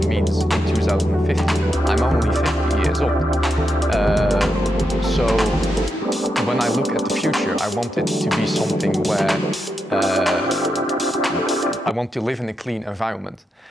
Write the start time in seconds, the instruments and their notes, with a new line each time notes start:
Already playing: sub bass E2, tonewheel organ D3 E3 F#3 G3 A3
0.02 closed hi-hat
0.16 synth pluck B4
0.27 closed hi-hat
0.41 synth pluck F#4, closed hi-hat
0.51 clap, closed hi-hat
0.65 synth pluck G4
0.76 closed hi-hat
0.89 synth pluck B4, closed hi-hat
1.00 closed hi-hat
1.14 synth pluck F#4
1.38 synth pluck G4, clap, closed hi-hat
1.49 clap, closed hi-hat
1.56 closed hi-hat
1.62 synth pluck B4
1.73 sub bass D2, tonewheel organ C4 D4 E4 F4 G4, closed hi-hat
1.87 synth pluck G4, closed hi-hat
1.98 closed hi-hat, riser
2.11 synth pluck A4, high conga
2.22 closed hi-hat, low conga
2.36 synth pluck D5, closed hi-hat
2.46 clap, closed hi-hat, high conga
2.60 synth pluck G4
2.71 closed hi-hat
2.84 synth pluck A4, closed hi-hat, high conga
2.95 closed hi-hat
3.09 synth pluck D5
3.20 high conga
3.33 synth pluck G4, closed hi-hat
3.44 clap, closed hi-hat
3.51 closed hi-hat
3.58 synth pluck A4, high conga
3.68 closed hi-hat
3.82 synth pluck D5, closed hi-hat
3.93 sub bass G1, tonewheel organ F3 G3 A3 A#3 C4, closed hi-hat
4.06 synth pluck G4, high conga
4.17 closed hi-hat, low conga
4.31 synth pluck A4, closed hi-hat
4.41 clap, closed hi-hat, high conga
4.55 synth pluck C5
4.66 closed hi-hat
4.80 synth pluck G4, closed hi-hat, high conga
4.90 closed hi-hat
5.04 synth pluck A4
5.14 high conga
5.28 synth pluck C5, clap, closed hi-hat
5.39 clap, closed hi-hat
5.46 closed hi-hat
5.53 synth pluck G4, high conga
5.63 closed hi-hat
5.77 synth pluck A4, closed hi-hat
5.88 closed hi-hat
6.01 tonewheel organ G3 A3 B3 C4 D4, synth pluck G4
6.12 open hi-hat
6.26 synth pluck A4, closed hi-hat
6.36 clap, closed hi-hat
6.50 synth pluck C5
6.61 open hi-hat
6.75 synth pluck G4, closed hi-hat
6.85 closed hi-hat
6.99 synth pluck A4, closed hi-hat
7.10 tonewheel organ G3 A3 B3 C4 D4, open hi-hat
7.23 tonewheel organ G3 A3 B3 C4 D4, synth pluck C5, closed hi-hat
7.34 clap, closed hi-hat
7.48 synth pluck G4
7.58 open hi-hat
7.72 synth pluck G4, closed hi-hat
7.83 closed hi-hat
7.96 tonewheel organ D3 E3 F#3 G3 A3, synth pluck B4
8.07 open hi-hat
8.21 synth pluck F#4, closed hi-hat
8.32 clap, closed hi-hat
8.45 synth pluck G4
8.56 open hi-hat
8.70 synth pluck B4, closed hi-hat
8.80 closed hi-hat
8.94 synth pluck F#4, closed hi-hat
9.05 tonewheel organ D3 E3 F#3 G3 A3, open hi-hat
9.18 tonewheel organ D3 E3 F#3 G3 A3, synth pluck G4, clap, closed hi-hat
9.29 clap, closed hi-hat
9.43 synth pluck B4
9.53 open hi-hat
9.67 synth pluck G4, closed hi-hat
9.78 closed hi-hat
9.92 tonewheel organ C4 D4 E4 F4 G4, synth pluck A4
10.02 open hi-hat
10.16 synth pluck D5, closed hi-hat
10.27 clap, closed hi-hat
10.41 synth pluck G4
10.51 open hi-hat
10.65 synth pluck A4, closed hi-hat
10.76 closed hi-hat
10.89 synth pluck D5, closed hi-hat
11.00 tonewheel organ C4 D4 E4 F4 G4, open hi-hat
11.14 tonewheel organ C4 D4 E4 F4 G4, synth pluck G4, closed hi-hat
11.24 clap, closed hi-hat
11.38 synth pluck A4
11.49 open hi-hat
11.63 synth pluck D5, closed hi-hat
11.73 closed hi-hat
11.87 tonewheel organ F3 G3 A3 A#3 C4, synth pluck G4